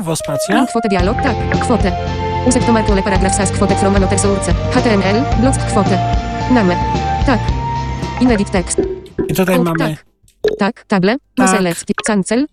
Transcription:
0.19 soft synth lead D#5
0.45 soft synth lead F5
0.99 picked electric bass F1, overdriven electric guitar F3 C4 F4, string machine A4 C5 F5 C6, soft synth lead G5, kick, floor tom, tambourine
1.03 overdriven electric guitar A4
1.24 picked electric bass F1, overdriven electric guitar F4 A4, synth bell A4, tambourine
1.30 overdriven electric guitar C4
1.40 floor tom
1.52 picked electric bass F1, overdriven electric guitar F3 C4 F4, snare, tambourine
1.56 overdriven electric guitar A4
1.78 picked electric bass F1, overdriven electric guitar F4 A4, soft synth lead F5, kick, floor tom, tambourine
1.84 overdriven electric guitar C4
2.05 picked electric bass F1, overdriven electric guitar F3 C4, soft synth lead A5, floor tom, tambourine
2.09 overdriven electric guitar F4 A4
2.33 picked electric bass F1, overdriven electric guitar F4 A4
2.38 overdriven electric guitar C4
2.48 floor tom
2.61 picked electric bass A1, overdriven electric guitar F3 C4 F4 A4, snare, tambourine
2.87 picked electric bass F1, overdriven electric guitar F4 A4, kick, tambourine
2.93 overdriven electric guitar C4
3.14 picked electric bass G1, overdriven electric guitar G2 D3 G3 A#3 D4 A#4, string machine A#4 D5 G5 D6, soft synth lead G5, kick, floor tom, tambourine
3.41 picked electric bass G1, overdriven electric guitar A#3 D4 A#4, tambourine
3.47 overdriven electric guitar G3
3.56 floor tom
3.68 picked electric bass G1, overdriven electric guitar G2 D3 G3 A#3 D4 A#4, soft synth lead G5, snare, tambourine
3.95 picked electric bass G1, overdriven electric guitar A#3 D4 A#4, kick, floor tom, tambourine
4.01 overdriven electric guitar G3
4.22 picked electric bass G1, overdriven electric guitar G3 A#3 D4, soft synth lead D5, floor tom, tambourine
4.28 overdriven electric guitar A#4
4.50 picked electric bass G1, overdriven electric guitar A#3 D4 A#4, soft synth lead D#5, kick
4.56 overdriven electric guitar G3
4.64 floor tom
4.77 picked electric bass A#1, overdriven electric guitar G2 D3 G3 A#3 D4, soft synth lead F5, snare, tambourine
4.81 overdriven electric guitar A#4
5.03 picked electric bass A1, overdriven electric guitar D4 A#4, tambourine
5.07 overdriven electric guitar G3 A#3
5.31 picked electric bass A#1, overdriven electric guitar A#2 D3 F3 A#3 D4, string machine A#3 F5 A5, soft synth lead G5, kick, floor tom, tambourine
5.35 overdriven electric guitar A4
5.58 picked electric bass A#1, overdriven electric guitar D4 A4, synth bell D5, tambourine
5.62 overdriven electric guitar F3 A#3
5.73 floor tom
5.85 picked electric bass A#1, overdriven electric guitar A#2 D3 F3 A#3 D4 A4, soft synth lead F5, snare, tambourine
6.11 picked electric bass A#1, overdriven electric guitar D4 A4, synth bell G5, kick, floor tom, tambourine
6.16 overdriven electric guitar F3 A#3
6.38 picked electric bass A#1, overdriven electric guitar F3 A#3, soft synth lead A5, floor tom, tambourine
6.43 overdriven electric guitar D4 A4
6.67 picked electric bass A#1, overdriven electric guitar A#3 D4 A4
6.72 overdriven electric guitar F3
6.81 floor tom
6.93 picked electric bass D2, overdriven electric guitar A#2 D3 F3 A#3 D4, soft synth lead G5, snare, tambourine
6.97 overdriven electric guitar A4
7.19 picked electric bass A#1, overdriven electric guitar D4 A4, kick, tambourine
7.24 overdriven electric guitar F3 A#3
7.35 soft synth lead A5
7.47 picked electric bass C2, overdriven electric guitar C3 G3 A#3 E4 G4, string machine E5 G5 C6, soft synth lead A#5, kick, floor tom, tambourine
7.73 picked electric bass C2, overdriven electric guitar E4 G4, tambourine
7.79 overdriven electric guitar A#3
7.89 floor tom
8.01 picked electric bass C2, overdriven electric guitar C3 G3 A#3 E4 G4, snare, tambourine
8.28 picked electric bass C2, overdriven electric guitar E4 G4, kick, floor tom, tambourine
8.33 overdriven electric guitar A#3
8.54 picked electric bass C2, overdriven electric guitar G3 A#3, kick, floor tom, tambourine
8.58 overdriven electric guitar E4 G4
8.82 picked electric bass C2, overdriven electric guitar E4 G4, synth bell A#5, kick
8.88 overdriven electric guitar A#3
8.97 floor tom
9.09 picked electric bass E2, overdriven electric guitar C3 G3 A#3 E4 G4, snare, tambourine
9.36 picked electric bass A#1, overdriven electric guitar E4 G4, tambourine
9.42 overdriven electric guitar A#3

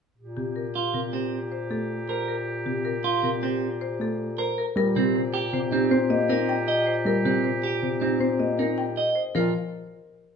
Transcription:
0.18 bass clarinet A#2, clarinet G4
0.37 grand piano C3, marimba G4
0.56 marimba A#4
0.76 clean electric guitar F4
0.93 grand piano C3, marimba A#4
1.13 clean electric guitar C4, marimba G4
1.52 marimba C5
1.70 grand piano A3, marimba A4
2.09 clean electric guitar A#4, marimba C5
2.28 marimba A#4
2.65 grand piano C3, marimba G4
2.85 marimba A#4
3.04 clean electric guitar F4
3.23 grand piano C3, marimba A#4
3.43 clean electric guitar C4, marimba G4
3.81 marimba C5
3.99 grand piano A3, marimba A4
4.38 clean electric guitar A#4, marimba C5
4.58 marimba A#4
4.76 bass clarinet A#2, grand piano G3, clarinet G4, marimba A#4
4.96 grand piano C3, clean electric guitar C4, marimba G4
5.16 marimba C5
5.34 clean electric guitar G4
5.53 grand piano C3, marimba C5
5.71 clean electric guitar C4, grand piano D#4, marimba G4
5.91 grand piano C4, marimba C5
6.10 grand piano A#3, marimba D#5
6.29 grand piano C4, clean electric guitar D#4, marimba A#4
6.49 marimba G5
6.68 marimba D#5, clean electric guitar D#5
6.86 marimba C5
7.05 grand piano G3, marimba A#4
7.25 grand piano C3, clean electric guitar C4, marimba G4
7.44 marimba C5
7.63 clean electric guitar G4
7.82 grand piano C3, marimba C5
8.01 clean electric guitar C4, grand piano D#4, marimba G4
8.20 grand piano C4, marimba C5
8.39 grand piano A#3, marimba D#5
8.58 grand piano C4, clean electric guitar D#4, marimba A#4
8.78 marimba G5
8.97 marimba D#5, clean electric guitar D#5
9.15 marimba C5
9.35 bass clarinet A#2, grand piano F3, clean electric guitar F4, marimba A#4

